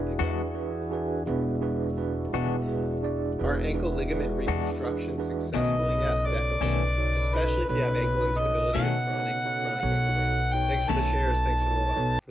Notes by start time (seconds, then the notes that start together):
Already playing: E1 D4 E4 F#4 G#4 B4
0.19 E2 E3 G#3 D4 F#4 G#4 B4
0.54 D4 F#4 G#4 B4
0.91 D4 F#4 G#4 B4
1.25 E1 G#3 D4 E4 F#4 G#4 B4
1.61 D4 F#4 G#4 B4
1.97 D4 F#4 G#4 B4
2.33 E1 E3 G#3 D4 F#4 G#4 B4
2.68 D4 F#4 G#4 B4
3.03 D4 F#4 G#4 D5
3.39 E1 D4 F#4 G#4 B4
3.74 D4 F#4 G#4 B4
4.11 D4 F#4 G#4 B4
4.46 E2 E3 G#3 D4 F#4 G#4 B4
4.82 D4 F#4 G#4 B4
5.18 D4 F#4 G#4 B4
5.54 B1 B2 C#3 D#3 A3 C#4 D#4 F#4 A4 B4 C#5 D#5
5.91 D#4 F#4 A4 C#5
6.26 D#4 F#4 A4 C#5 D5
6.61 B1 B2 D#3 A3 C#4 D#4 F#4 A4 B4
6.98 D#4 F#4 A4 C#5
7.34 D#4 F#4 A4 B4 D#5
7.69 B1 D#4 F#4 A4 B4 C#5
8.03 D#4 F#4 A4 C#5
8.39 D#4 F#4 A4 C#5 D#5
8.74 B2 D#3 A3 C#4 D#4 F#4 A4 C#5 F#5
9.10 D#4 F#4 A4 C#5
9.45 D#4 F#4 A4 C#5
9.80 B1 D#4 F#4 A4 B4 C#5 F#5
9.84 A4
10.18 D#4 F#4 A4 C#5
10.53 D#4 F#4 A4 C#5 G5
10.89 B1 B2 D#3 A3 C#4 D#4 F#4 A4 C#5 A5
11.26 D#4 F#4 A4 B4
11.61 D#4 F#4 A4 C#5
11.96 B1 D#4 F#4 A4 C#5